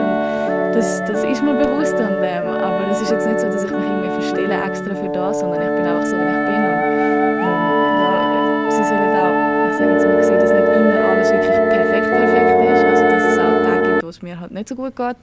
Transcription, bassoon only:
0.00 0.97 D3 soft
1.13 2.29 D3 soft
2.44 3.55 D3 soft
3.70 4.79 D3 soft
4.94 6.03 D3 medium
6.19 7.32 D3 medium
7.46 8.52 D3 medium
8.67 9.67 D3 medium
9.80 10.84 F#2 medium
10.97 11.98 F#2 medium
12.12 13.11 F#2 medium
13.24 14.01 F#2 medium

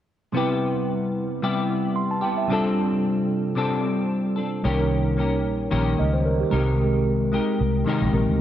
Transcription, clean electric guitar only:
0.32 1.41 C3 medium
0.32 1.42 G3 medium
0.32 1.42 B3 medium
0.32 1.43 E4 medium
0.37 1.43 G4 medium
1.42 2.23 C3 medium
1.42 2.49 G3 medium
1.42 2.23 B3 medium
1.42 2.22 E4 medium
1.42 2.21 G4 medium
2.21 2.50 B3 soft
2.21 2.50 E4 soft
2.21 2.49 G4 soft
2.48 3.54 C3 medium
2.48 3.56 G3 medium
2.48 3.56 C4 medium
2.48 3.56 D4 medium
2.53 3.57 A4 medium
3.55 4.37 C3 medium
3.55 4.39 G3 medium
3.55 4.37 C4 medium
3.55 4.36 D4 medium
3.55 4.35 A4 medium
4.36 4.64 C4 soft
4.36 4.65 D4 soft
4.36 4.64 A4 soft
4.64 5.21 D#3 medium
4.64 5.16 A#3 medium
4.64 5.17 C#4 medium
4.64 5.19 G4 medium
4.64 5.19 A#4 medium
5.17 5.71 A#3 medium
5.17 5.70 C#4 soft
5.17 5.71 G4 medium
5.17 5.72 A#4 medium
5.71 6.53 D#3 medium
5.71 6.53 A#3 medium
5.71 6.52 C#4 medium
5.71 6.52 G4 medium
5.71 6.51 A#4 medium
6.51 7.34 C3 soft
6.51 7.34 D#3 medium
6.51 7.30 G#3 medium
6.51 7.32 D#4 medium
6.51 7.33 G4 medium
6.51 7.33 A#4 medium
7.32 7.85 G#3 soft
7.32 7.86 D#4 medium
7.32 7.88 G4 medium
7.32 7.88 A#4 medium
7.85 8.40 C3 medium
7.85 8.40 D#3 medium
7.85 8.40 G#3 medium
7.85 8.40 D#4 medium
7.85 8.40 G4 medium
7.89 8.40 A#4 medium

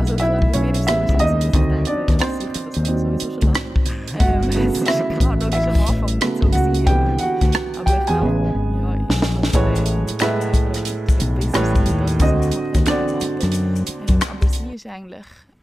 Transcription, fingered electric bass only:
0.00 0.47 B1 medium
0.55 0.88 B1 medium
0.88 1.07 A1 medium
1.09 1.20 C#2 medium
1.22 1.51 D#2 medium
1.54 1.84 D2 loud
2.09 2.19 D#2 medium
2.55 muted fingered electric bass stroke soft
2.77 3.16 D#2 medium
3.22 muted fingered electric bass stroke soft
3.43 3.53 D2 medium
4.21 4.69 G1 loud
4.76 muted fingered electric bass stroke soft
5.10 muted fingered electric bass stroke soft
5.21 5.80 A1 medium
5.89 6.18 A1 medium
6.43 6.53 G1 medium
6.55 6.87 C#2 medium
6.87 7.17 C2 medium
7.42 7.53 D2 medium
7.87 muted fingered electric bass stroke soft
8.09 8.23 E2 medium
8.21 8.51 A1 medium
8.55 9.03 G#1 medium
9.09 9.22 B1 medium
9.22 9.51 A#1 medium
9.54 10.02 A1 medium
10.10 muted fingered electric bass stroke soft
11.22 11.51 B1 medium
11.55 11.73 A1 medium
11.76 11.87 G1 medium
11.89 12.21 D#2 medium
12.21 12.50 D2 loud
12.76 12.86 D#2 medium
13.22 muted fingered electric bass stroke soft
13.43 13.83 F#2 medium
13.88 muted fingered electric bass stroke soft
14.09 14.20 F#2 medium

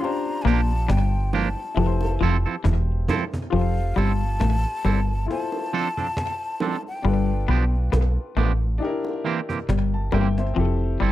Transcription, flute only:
0.04 0.43 A#5 medium
0.42 0.50 G#5 medium
0.49 0.93 A5 medium
0.91 1.38 G5 medium
1.36 2.67 A5 medium
3.54 4.00 F5 medium
3.98 5.30 A5 loud
5.30 6.82 A5 loud
6.88 7.71 G5 medium

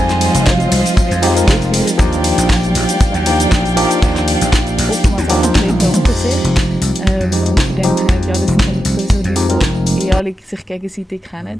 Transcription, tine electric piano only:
0.00 1.19 F3 medium
0.00 1.20 G3 medium
0.00 1.20 G#3 medium
0.00 1.20 C4 medium
0.00 1.20 D#4 medium
1.22 1.33 F3 loud
1.22 1.33 G#3 medium
1.22 1.33 C4 medium
1.22 1.33 D#4 medium
1.22 1.33 G4 loud
1.35 1.95 F3 medium
1.35 1.96 G#3 medium
1.35 1.96 C4 medium
1.35 1.96 D#4 medium
1.35 1.96 A#4 medium
1.98 3.23 F3 loud
1.98 3.23 A#3 medium
1.98 3.23 D4 medium
1.98 3.23 D#4 medium
1.98 3.24 G4 loud
3.26 3.74 F3 medium
3.26 3.74 A#3 medium
3.26 3.74 D4 medium
3.26 3.74 D#4 medium
3.26 3.74 G4 medium
3.76 3.99 F3 loud
3.76 3.99 A#3 loud
3.76 3.99 D4 loud
3.76 3.99 D#4 loud
3.76 3.99 G4 loud
4.01 5.26 F3 medium
4.01 5.26 D4 medium
4.01 5.27 D#4 medium
4.01 5.27 G4 medium
5.29 5.40 F3 loud
5.29 5.40 A#3 medium
5.29 5.40 D4 loud
5.29 5.40 D#4 medium
5.29 5.40 G4 loud
5.42 6.02 F3 medium
5.42 6.03 A#3 medium
5.42 6.03 D4 medium
5.42 6.03 D#4 medium
5.42 6.03 C5 medium
6.05 7.29 F3 medium
6.05 7.30 G#3 medium
6.05 7.30 C4 medium
6.05 7.30 D#4 medium
6.05 7.30 G4 loud
7.32 7.80 F3 medium
7.32 7.81 G#3 medium
7.32 7.81 C4 medium
7.32 7.81 D#4 medium
7.32 7.81 G4 medium
7.83 8.06 F3 loud
7.83 8.06 G#3 medium
7.83 8.06 C4 medium
7.83 8.06 D#4 medium
7.83 8.06 G4 loud
8.08 9.33 F3 medium
8.08 9.33 G#3 medium
9.35 9.46 F3 loud
9.35 9.46 G#3 medium
9.35 9.46 C4 medium
9.35 9.46 D#4 medium
9.35 9.47 G4 loud
9.49 10.09 F3 medium
9.49 10.09 G#3 medium
9.49 10.09 C4 medium
9.49 10.10 D#4 medium
9.49 10.10 A#4 medium
10.11 10.21 F3 loud
10.11 10.21 A#3 medium
10.11 10.21 D4 medium
10.11 10.21 D#4 medium
10.11 10.21 G4 loud

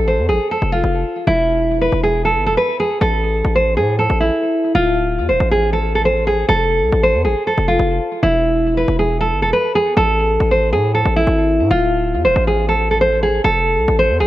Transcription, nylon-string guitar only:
0.08 0.26 C5 medium
0.29 0.47 G#4 medium
0.51 0.70 A4 medium
0.72 1.24 F4 medium
1.27 1.78 E4 loud
1.81 2.00 B4 medium
2.03 2.22 G#4 medium
2.25 2.43 A4 medium
2.46 2.56 A4 medium
2.57 2.76 B4 medium
2.80 2.98 G#4 medium
3.01 3.52 A4 loud
3.56 3.74 C5 medium
3.77 3.95 G#4 medium
3.99 4.17 A4 medium
4.20 4.72 E4 medium
4.75 5.26 F4 loud
5.29 5.47 C5 medium
5.51 5.70 G#4 medium
5.73 5.91 A4 medium
5.95 6.04 A4 medium
6.05 6.24 C5 medium
6.27 6.45 G#4 medium
6.49 7.00 A4 loud
7.03 7.22 C5 medium
7.25 7.43 G#4 medium
7.47 7.65 A4 medium
7.68 8.19 F4 medium
8.23 8.74 E4 loud
8.77 8.96 B4 medium
8.99 9.17 G#4 medium
9.21 9.39 A4 medium
9.42 9.51 A4 medium
9.53 9.71 B4 medium
9.75 9.93 G#4 medium
9.97 10.48 A4 loud
10.51 10.70 C5 medium
10.73 10.91 G#4 medium
10.95 11.13 A4 medium
11.16 11.67 E4 medium
11.71 12.22 F4 loud
12.25 12.43 C5 medium
12.47 12.65 G#4 medium
12.69 12.87 A4 medium
12.91 13.00 A4 medium
13.01 13.19 C5 medium
13.23 13.41 G#4 medium
13.44 13.96 A4 loud
13.99 14.17 C5 medium
14.20 14.26 G#4 medium

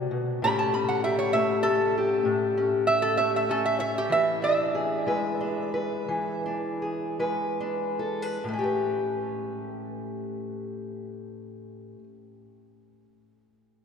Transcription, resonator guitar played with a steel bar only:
0.44 0.57 B5 loud
0.59 0.72 A5 medium
0.74 0.88 B5 medium
0.89 1.03 F#5 medium
1.04 1.18 E5 medium
1.19 1.33 C#5 medium
1.33 1.63 E5 medium
1.63 2.22 A4 loud
2.87 3.01 E5 loud
3.02 3.16 A4 medium
3.17 3.32 E5 medium
3.36 3.49 E5 medium
3.51 3.64 A4 medium
3.66 3.79 E5 medium
3.80 3.94 E5 loud
3.98 4.11 G4 medium
4.12 4.42 E5 medium
4.44 6.43 E5 medium

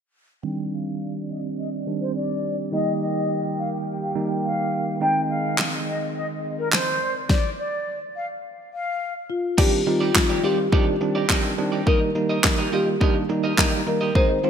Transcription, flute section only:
0.44 2.70 C4 medium
0.44 4.97 G4 medium
0.44 2.70 D5 medium
2.73 4.99 A#4 medium
2.73 4.99 G5 medium
5.01 7.27 C4 medium
5.01 6.99 G#4 medium
5.01 6.99 D#5 medium
7.01 7.29 A#4 medium
7.01 7.29 D5 medium

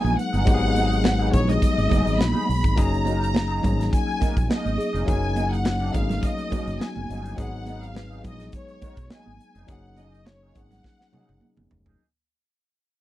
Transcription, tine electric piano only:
0.00 0.45 F#3 loud
0.00 0.46 G#3 medium
0.00 0.47 B3 medium
0.00 0.47 D#4 medium
0.00 0.54 G#4 loud
0.00 2.79 B4 medium
0.45 1.10 F#3 loud
0.45 1.10 G#3 medium
0.45 1.11 B3 medium
0.45 1.11 D#4 medium
0.45 0.54 G4 medium
0.54 1.15 G#4 loud
1.31 1.76 F#3 medium
1.31 1.76 G#3 medium
1.31 1.76 B3 medium
1.31 1.77 D#4 medium
1.31 1.77 G#4 medium
1.89 2.54 F#3 medium
1.89 2.55 G#3 medium
1.89 2.55 B3 medium
1.89 2.55 D#4 medium
1.89 2.55 G#4 medium
2.76 3.41 F#3 medium
2.76 3.41 A#3 medium
2.76 3.41 C#4 medium
2.76 3.42 D#4 medium
2.76 3.42 G#4 loud
3.63 4.48 F#3 medium
3.63 4.49 A#3 medium
3.63 4.49 C#4 medium
3.63 4.49 D#4 medium
3.63 4.50 G#4 medium
5.06 5.71 F#3 loud
5.06 5.72 A#3 medium
5.06 5.72 C#4 medium
5.06 5.72 D#4 medium
5.06 5.73 G#4 loud
5.93 6.37 F#3 medium
5.93 6.01 A3 soft
5.93 6.38 C#4 medium
5.93 6.38 D#4 medium
5.93 6.39 G#4 medium
6.00 6.41 A#3 medium
6.50 7.15 F#3 medium
6.50 7.16 A#3 medium
6.50 7.16 C#4 medium
6.50 7.16 D#4 medium
6.50 7.17 F#4 medium
7.37 8.02 F#3 loud
7.37 8.02 G#3 loud
7.37 8.03 B3 medium
7.37 8.03 D#4 medium
7.37 8.03 G#4 loud
8.23 9.09 F#3 medium
8.23 9.10 G#3 medium
8.23 9.10 B3 medium
8.23 9.10 D#4 medium
8.23 9.11 G#4 medium
9.67 10.32 F#3 medium
9.67 10.33 A#3 medium
9.67 10.33 C#4 medium
9.67 10.33 D#4 medium
9.67 10.34 G#4 loud
10.54 10.99 F#3 medium
10.54 10.99 A#3 medium
10.54 10.99 C#4 medium
10.54 11.00 D#4 medium
10.54 11.00 G#4 medium
11.12 11.77 F#3 medium
11.12 11.77 A#3 medium
11.12 11.78 C#4 medium
11.12 11.78 D#4 medium
11.12 11.78 G#4 medium

